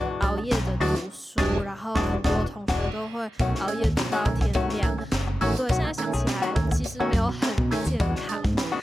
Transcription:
Already playing: E3 G#3 D4 F#4
0.22 F#3 G#3 D4, muted hollow-body jazz guitar stroke, kick, closed hi-hat
0.38 G#3 D4, muted hollow-body jazz guitar stroke
0.51 B1, snare, clap, closed hi-hat
0.67 muted hollow-body jazz guitar stroke
0.80 D2 E3 F#3 G#3 D4 F#4, open hi-hat
0.96 muted hollow-body jazz guitar stroke, snare, closed hi-hat
1.38 E1 E3 F#3 G#3 D4 G#4, kick, snare, crash
1.95 E1 E3 F#3 G#3 D4 F#4, kick, snare
2.24 E1 E3 G#3 D4 F#4, kick, snare
2.68 E1 E3 G#3 D4 F#4, kick, snare, crash
3.39 B1 B2 D#3 A3 C#4 F#4, kick, closed hi-hat
3.55 snare
3.68 A3 C#4, closed hi-hat
3.83 D#2, muted hollow-body jazz guitar stroke, kick, snare
3.97 B2, muted hollow-body jazz guitar stroke, snare, clap, closed hi-hat
4.12 D#3 A3 C#4 F#4, closed hi-hat
4.25 B1 D#3 A3 C#4, muted hollow-body jazz guitar stroke, kick, closed hi-hat
4.41 A3 C#4, muted hollow-body jazz guitar stroke, kick, snare
4.54 B2 D#3 A3 C#4 F#4, kick, closed hi-hat
4.69 snare
4.83 D#3 A3 C#4, muted hollow-body jazz guitar stroke, kick, closed hi-hat
4.98 A3 C#4, muted hollow-body jazz guitar stroke
5.12 F#1, snare, clap, closed hi-hat
5.27 muted hollow-body jazz guitar stroke
5.41 A1 D#3 A3 C#4 F#4, open hi-hat
5.56 muted hollow-body jazz guitar stroke, closed hi-hat
5.69 B1 B2 D#3 A3 C#4 F#4, kick, closed hi-hat
5.85 A3 C#4, muted hollow-body jazz guitar stroke
5.98 D#3 A3 C#4, muted hollow-body jazz guitar stroke, closed hi-hat
6.13 B1 D#3 A3 C#4 G#4
6.27 B2, snare, clap, closed hi-hat
6.42 D#3 A3 C#4 F#4, closed hi-hat
6.55 D#2 D#3 A3 C#4, muted hollow-body jazz guitar stroke, kick, snare, closed hi-hat
6.71 A3 C#4, muted hollow-body jazz guitar stroke, kick
6.84 muted hollow-body jazz guitar stroke, closed hi-hat
7.00 D#3 A3 C#4 F#4, muted fingered electric bass stroke
7.13 F#2, muted hollow-body jazz guitar stroke, kick, snare, closed hi-hat
7.29 B2, muted hollow-body jazz guitar stroke
7.42 A3 C#4, muted hollow-body jazz guitar stroke, snare, clap, closed hi-hat
7.58 B2, kick
7.71 D#3 A3 C#4 G#4, snare, open hi-hat
7.86 D#2, muted hollow-body jazz guitar stroke, closed hi-hat
8.00 E2 E3 G#3 D4 F#4, kick, closed hi-hat
8.15 snare
8.29 G#3 D4, closed hi-hat
8.44 G#2, muted hollow-body jazz guitar stroke, kick, snare
8.57 E3, muted hollow-body jazz guitar stroke, snare, clap, closed hi-hat
8.72 E3 G#3 D4 F#4

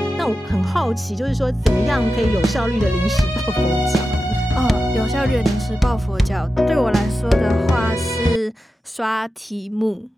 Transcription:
Already playing: F#2 C#3 G#3 C#4 F#4 G#4 C#5
0.50 F#2
1.28 A#1
1.66 B1 B3 D#4 F#4 B4 D#5, kick, floor tom, crash
2.23 B1, floor tom
2.44 snare
2.80 B1 C#5, floor tom
3.17 D#5, kick, floor tom
3.56 C#2 B3 D#4 F#4 D#5 F#5
3.95 snare
4.13 floor tom
4.32 A#1 F#5
4.51 floor tom
4.69 B1 B3 D#4 F#4 D#5, kick, floor tom
5.25 B1, floor tom
5.46 snare
5.82 B1, kick, floor tom
6.19 B1, kick, floor tom
6.56 B3 D#4 F#4 D#5
6.93 B1, snare
7.31 E2 B2 B3 E4 G4 C#5, kick
7.50 floor tom
7.69 B4, floor tom
8.25 E2, floor tom

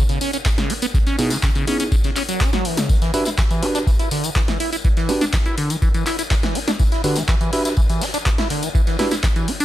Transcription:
0.09 C#3, closed hi-hat, ride, tambourine
0.21 C#4, open hi-hat, ride
0.33 C#4, closed hi-hat, tambourine
0.45 C#3, kick, snare, clap, tambourine
0.58 C#3, snare, closed hi-hat, tambourine
0.70 C#4, open hi-hat, ride
0.82 B3, closed hi-hat, ride, tambourine
0.94 C#3, kick, ride, tambourine
1.06 C#4, snare, closed hi-hat, tambourine
1.18 B2 B3 D#4 E4 G#4, open hi-hat, ride
1.30 C#3, snare, closed hi-hat, tambourine
1.43 C#3, kick, snare, clap, tambourine
1.55 C#3, closed hi-hat, tambourine
1.67 B3 C#4 D#4 E4 G#4, open hi-hat, ride
1.80 C#4, closed hi-hat, tambourine
1.92 C#3, kick, ride, tambourine
2.04 C#3, snare, closed hi-hat, tambourine
2.16 C#4, clap, open hi-hat, ride
2.29 F#3, closed hi-hat, ride, tambourine
2.41 C#4, kick, snare, clap, tambourine
2.53 F#3, snare, closed hi-hat, ride, tambourine
2.64 E3, open hi-hat, ride
2.77 C#3, snare, closed hi-hat, tambourine
2.89 E3, kick, ride, tambourine
3.02 E3, snare, closed hi-hat, tambourine
3.14 D4 E4 F#4 G4 B4, open hi-hat, ride
3.25 E4, snare, closed hi-hat, ride, tambourine
3.38 E3, kick, snare, clap, tambourine
3.51 E3, closed hi-hat, tambourine
3.63 D4 E4 F#4 G4 B4, snare, open hi-hat, ride
3.75 D4, snare, closed hi-hat, tambourine
3.87 E3, kick, ride, tambourine
3.99 E4, closed hi-hat, ride, tambourine
4.11 D3, open hi-hat, ride
4.24 E3, closed hi-hat, tambourine
4.35 E3, kick, snare, clap, tambourine
4.48 E3, snare, closed hi-hat, tambourine
4.60 E4, open hi-hat, ride
4.73 E4, closed hi-hat, ride, tambourine
4.85 E3, kick, ride, tambourine
4.97 E3, snare, closed hi-hat, tambourine
5.09 D4 E4 F#4 G4 B4, open hi-hat, ride
5.21 D4, snare, closed hi-hat, tambourine
5.33 E3, kick, snare, clap, ride, tambourine
5.46 E4, closed hi-hat, tambourine
5.58 D3, open hi-hat, ride
5.70 E3, closed hi-hat, tambourine
5.82 E3, kick, ride, tambourine
5.94 E3, closed hi-hat, tambourine
6.06 E4, snare, clap, open hi-hat, ride
6.19 E4, closed hi-hat, tambourine
6.31 E3, kick, snare, clap, ride, tambourine
6.43 E3, snare, closed hi-hat, tambourine
6.55 E4, open hi-hat, ride
6.68 D4, snare, closed hi-hat, tambourine
6.79 E3, kick, ride, tambourine
6.92 E4, snare, closed hi-hat, tambourine
7.04 D3 D4 F#4 G4 B4, open hi-hat, ride
7.16 E3, snare, closed hi-hat, ride, tambourine
7.28 E3, kick, snare, clap, ride, tambourine
7.41 E3, closed hi-hat, tambourine
7.52 D4 E4 F#4 G4 B4, snare, open hi-hat, ride
7.65 E4, snare, closed hi-hat, tambourine
7.77 E3, kick, ride, tambourine
7.90 E3, closed hi-hat, ride, tambourine
8.01 E4, snare, open hi-hat, ride
8.14 D4, snare, closed hi-hat, tambourine
8.26 E3, kick, clap, ride, tambourine
8.38 E4, snare, closed hi-hat, ride, tambourine
8.50 D3, snare, open hi-hat
8.63 E3, closed hi-hat, ride, tambourine
8.75 E3, kick, ride, tambourine
8.87 E3, snare, closed hi-hat, tambourine
8.99 D4 E4 F#4 G4 B4, snare, open hi-hat, ride
9.11 E4, snare, closed hi-hat, tambourine
9.23 E3, kick, snare, clap, ride, tambourine
9.36 E3, closed hi-hat, tambourine
9.48 E4, open hi-hat, ride
9.60 D4, closed hi-hat, tambourine

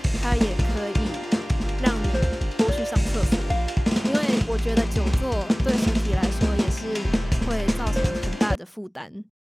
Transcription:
0.04 G1 D4 F4 G4 A#4 F5, kick, open hi-hat
0.14 snare
0.23 ride
0.32 kick
0.41 snare, ride
0.51 ride
0.59 A#1, kick, ride
0.69 snare
0.77 ride
0.87 ride
0.95 D4 F4 G4 A#4 F5, kick, ride
1.05 snare
1.14 ride
1.23 D4 F4 G4 A#4 F5, ride
1.31 snare, ride
1.42 ride
1.50 G1 D4 F4 G4 A#4 F5, kick, ride
1.60 snare
1.69 ride
1.78 ride
1.86 snare, ride
1.96 ride
2.04 A#1, ride
2.13 C5, snare
2.22 D2, kick, ride
2.32 snare
2.41 G1, ride
2.51 ride
2.59 D4 F4 G4 A#4 F5, snare, ride
2.68 D5, kick
2.77 ride
2.86 ride
2.95 G1 D4 F4 G4 A#4 F5, kick, open hi-hat
3.05 snare
3.14 ride
3.23 kick
3.32 snare, ride
3.41 ride
3.50 A#1 F5, ride
3.68 ride
3.77 kick
3.86 snare, ride
3.91 snare, ride
3.96 snare, ride
4.04 E3 G3 A3 C4 G4, snare, ride
4.14 snare, ride
4.23 snare, ride
4.28 snare, ride
4.32 snare, ride
4.37 snare, ride
4.41 A1 E3 G3 A3 C4 G4, kick, ride
4.50 snare
4.58 ride
4.69 ride
4.77 snare, ride
4.86 ride
4.96 C2, ride
5.06 snare
5.13 E1, kick, ride
5.32 A1, ride
5.41 ride
5.50 E3 G3 A3 C4 G4, snare, ride
5.60 kick
5.68 snare, ride
5.73 snare, ride
5.78 snare, ride
5.82 snare, ride
5.86 A1 E3 G3 A3 C4 G4, snare, ride
5.95 snare, ride
6.05 ride
6.13 kick
6.23 snare, ride
6.32 ride
6.41 C2, snare, ride
6.59 snare, ride
6.68 kick
6.77 E3 G3 A3 C4 G4, ride
6.95 ride
7.05 E1 E3 G3 A3 C4 G4
7.14 snare, ride
7.32 D1 A3 C4 D4 F4 C5, kick, closed hi-hat, ride
7.41 snare
7.50 closed hi-hat, ride
7.59 ride
7.68 snare, closed hi-hat, ride
7.79 ride
7.86 F1, closed hi-hat, ride
7.95 C5, snare
8.04 A1, kick, closed hi-hat, ride
8.14 snare, closed hi-hat
8.23 D1, closed hi-hat, ride
8.32 ride
8.41 A3 C4 D4 F4 C5, snare, closed hi-hat, ride
8.50 D5, kick

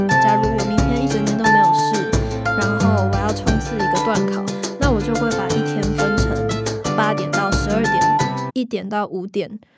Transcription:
0.09 C3 F3 A3 E4 A5, pandeiro, maracas, surdo
0.28 pandeiro, maracas
0.43 pandeiro, surdo
0.58 F3 A3 F5, pandeiro, maracas
0.77 C#3, pandeiro, maracas, surdo
0.96 pandeiro, maracas
1.10 F3 A3 E4 G5, pandeiro, maracas
1.27 pandeiro, maracas
1.44 D3 C4 F4 A4 A5, pandeiro, maracas, surdo
1.64 pandeiro, maracas
1.78 pandeiro, maracas
1.93 C4 F4 A4 G5, pandeiro, maracas
2.13 A2, pandeiro, maracas, surdo
2.31 C4 F4 A4, pandeiro, maracas
2.45 F5, pandeiro
2.61 A2, pandeiro, maracas
2.80 G2 G3 D4 F4 B4, pandeiro, maracas, surdo
2.97 pandeiro, maracas
3.13 D4 F4 B4, pandeiro, surdo
3.29 pandeiro, maracas
3.47 D3 G5, pandeiro, maracas, surdo
3.65 D4 F4 B4, pandeiro, maracas
3.79 A5, pandeiro
3.95 D4 F4 B4 B5, pandeiro, maracas
4.15 G3, pandeiro, maracas, surdo
4.32 pandeiro, maracas
4.48 D4 F4 B4, pandeiro, maracas
4.63 pandeiro, maracas
4.82 D3, pandeiro, maracas, surdo
5.00 D4 F4 B4, pandeiro, maracas
5.15 F5, pandeiro, maracas
5.31 C3 C4 F4 A4, pandeiro, maracas
5.49 D3 G5, pandeiro, maracas, surdo
5.68 pandeiro, maracas
5.83 pandeiro, maracas, surdo
5.98 C4 F4 A4 F5, pandeiro, maracas
6.18 A2, pandeiro, maracas, surdo
6.35 pandeiro, maracas
6.49 C4 F4 A4 E5, pandeiro, maracas
6.66 pandeiro, maracas
6.84 D3 G3 B3 F4 D5, pandeiro, maracas, surdo
7.03 pandeiro, maracas
7.18 pandeiro
7.33 G3 B3 F4 F5, pandeiro, maracas
7.52 D3, pandeiro, maracas, surdo
7.70 G3 B3 F4, pandeiro, maracas
7.84 A5, pandeiro, maracas
8.01 D3, pandeiro, maracas
8.19 C3 G3 B3 E4 B5, pandeiro, maracas, surdo
8.37 pandeiro, maracas

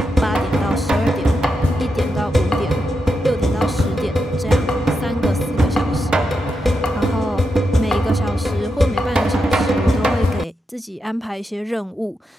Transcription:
0.17 bombo low, cowbell, djembe slap, djembe tone, djembe bass, low conga, shekere
0.35 bombo rim, djembe slap
0.52 cowbell, high conga, djembe tone
0.55 djembe tone
0.71 djembe slap, djembe tone, shekere
0.89 bombo rim, cowbell, djembe slap, shekere
0.92 djembe slap, djembe bass
1.07 cowbell, djembe tone, high conga, shekere
1.25 bombo low, high conga, djembe tone, low conga, shekere
1.27 djembe tone
1.43 bombo rim, cowbell, djembe slap, high conga
1.62 high conga, djembe bass
1.81 cowbell, djembe slap
1.99 cowbell, djembe tone
2.16 high conga, shekere
2.34 bombo low, cowbell, djembe slap, low conga, djembe bass, shekere
2.52 bombo rim, djembe slap, djembe tone
2.70 cowbell, high conga, djembe tone
2.88 djembe slap, shekere
3.07 bombo rim, cowbell, djembe slap, djembe tone, djembe bass, shekere
3.25 cowbell, high conga, shekere
3.42 bombo low, high conga, djembe tone, low conga, shekere
3.61 bombo rim, cowbell, djembe slap, high conga, djembe tone
3.79 high conga, djembe bass
3.97 cowbell, djembe slap
4.15 cowbell, djembe tone
4.33 djembe slap, high conga, shekere
4.51 bombo low, cowbell, djembe tone, low conga, djembe bass, shekere
4.69 bombo rim, djembe slap, shekere
4.87 cowbell, high conga, djembe tone
5.23 cowbell, high conga, djembe tone, djembe bass
5.40 cowbell, djembe slap, high conga, shekere
5.57 bombo rim, bombo low, djembe slap, djembe tone, low conga, shekere
5.76 bombo rim, cowbell, high conga, djembe tone, djembe bass, shekere
5.93 bombo rim, high conga, djembe bass
6.12 bombo rim, cowbell, djembe slap, high conga, djembe bass
6.31 cowbell, djembe slap
6.47 djembe slap, high conga
6.66 bombo low, cowbell, djembe slap, djembe bass, shekere
6.84 bombo rim, djembe slap
7.02 cowbell, djembe tone, djembe bass
7.21 djembe slap, shekere
7.38 bombo rim, cowbell, djembe slap, djembe bass, shekere
7.55 cowbell, djembe bass, shekere
7.73 bombo low, djembe tone, shekere
7.91 bombo rim, cowbell, djembe slap
8.10 djembe bass
8.27 cowbell, djembe slap
8.45 cowbell, djembe tone
8.64 djembe slap, shekere
8.80 bombo low, cowbell, djembe slap, djembe bass, shekere
8.98 bombo rim, djembe slap
9.16 cowbell, djembe slap, djembe tone
9.25 djembe tone
9.34 djembe slap, djembe tone, shekere
9.44 djembe tone
9.51 bombo rim, cowbell, djembe slap, djembe bass, shekere
9.61 djembe tone
9.69 cowbell, djembe tone, shekere
9.78 djembe tone
9.87 bombo low, djembe tone, shekere
10.04 bombo rim, cowbell, djembe slap
10.23 djembe bass
10.40 cowbell

